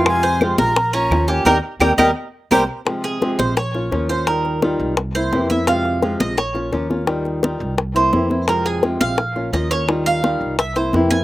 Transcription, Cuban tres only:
\new Staff \with { instrumentName = "Cuban tres" } { \time 4/4 \key f \minor \tempo 4 = 171 f'8 c''4 bes'4 des'4 g'8 | <g' bes' ees''>8 r8 <g' bes' ees''>8 <g' bes' ees''>8 r4 <g' bes' c''>8 r8 | r8 aes'4 c''8 des''4. c''8 | bes'4 r4. c''4 e''8 |
f''4. ees''8 des''4 r4 | r2 r8 c''4. | bes'8 aes'8 r8 f''4. ees''8 des''8 | r8 f''4. e''8 c''8 r8 aes''8 | }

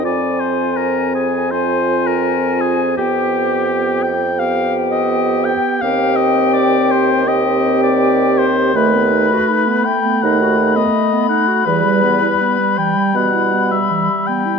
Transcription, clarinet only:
\new Staff \with { instrumentName = "Clarinet" } { \time 4/4 \key c \minor \tempo 4 = 82 f'2 f'2 | g'4.~ g'16 r16 g'2 | g'2 g'2 | \key e \minor a16 b16 dis'16 fis'16 dis'16 b16 a16 b16 dis'16 fis'16 dis'16 b16 a16 b16 dis'16 fis'16 |
e16 g16 b16 e'16 b16 g16 e16 g16 b16 e'16 b16 g16 e16 g16 b16 e'16 | }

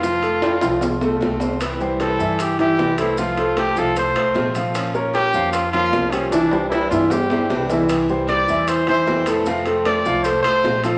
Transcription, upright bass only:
\new Staff \with { instrumentName = "Upright bass" } { \clef bass \time 4/4 \key f \major \tempo 4 = 153 f,4. c,4. c,4~ | c,4. g,4. c,4~ | c,4. c,4 c,8 bes,,4~ | bes,,4. f,4. c,4~ |
c,4. g,4. c,4~ | c,4. e,4. f,4~ | f,4. c,4 c,8 bes,,4 | }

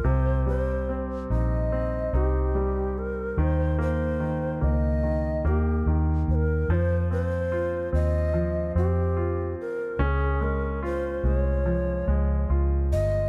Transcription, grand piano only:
\new Staff \with { instrumentName = "Grand piano" } { \time 4/4 \key f \minor \tempo 4 = 72 c8 g8 c'8 ees'8 c'8 ees'8 g4 | ees8 bes8 ees8 bes8 ees8 bes8 ees4 | f8 c'8 f'8 c'8 f8 c'8 f'4 | des'8 aes8 f'8 aes8 f8 aes8 f'4 | }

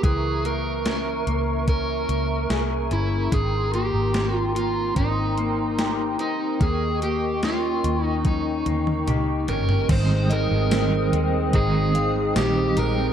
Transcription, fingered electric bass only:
\new Staff \with { instrumentName = "Fingered electric bass" } { \clef bass \time 4/4 \key aes \major \tempo 4 = 73 des,4. des,4 des,8 c,8 g,,8 | aes,,8. aes,,4~ aes,,16 aes,,4. r8 | ees,4. ees,4 ees,8 des,8 g,,8 | aes,,8. aes,,8. ees,8 aes,,4 bes,,8 bes,,8 | }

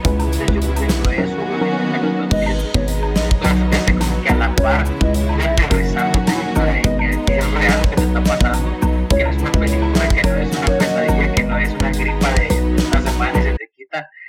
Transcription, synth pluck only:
\new Staff \with { instrumentName = "Synth pluck" } { \time 4/4 \key b \major \tempo 4 = 106 <gis cis' e' b'>16 r8 <gis cis' e' b'>16 r4 <fis cis' dis' ais'>16 r8 <fis cis' dis' ais'>16 r8 <fis cis' dis' ais'>16 r16 | <gis b dis' b'>16 r8 <gis b dis' b'>16 r4 <fis b dis' b'>16 r8 <fis b dis' b'>16 r8 <fis b dis' b'>16 r16 | <gis cis' e' b'>16 r8 <gis cis' e' b'>16 r4 <fis cis' dis' ais'>16 r8 <fis cis' dis' ais'>16 r8 <fis cis' dis' ais'>16 r16 | <gis b dis' b'>16 r8 <gis b dis' b'>16 r4 <fis b dis' b'>16 r8 <fis b dis' b'>16 r8 <fis b dis' b'>16 r16 |
<gis cis' e' b'>16 r8 <gis cis' e' b'>16 r4 <fis cis' dis' ais'>16 r8 <fis cis' dis' ais'>16 r8 <fis cis' dis' ais'>16 r16 | <gis b dis' b'>16 r8 <gis b dis' b'>16 r4 <fis b dis' b'>16 r8 <fis b dis' b'>16 r8 <fis b dis' b'>16 r16 | }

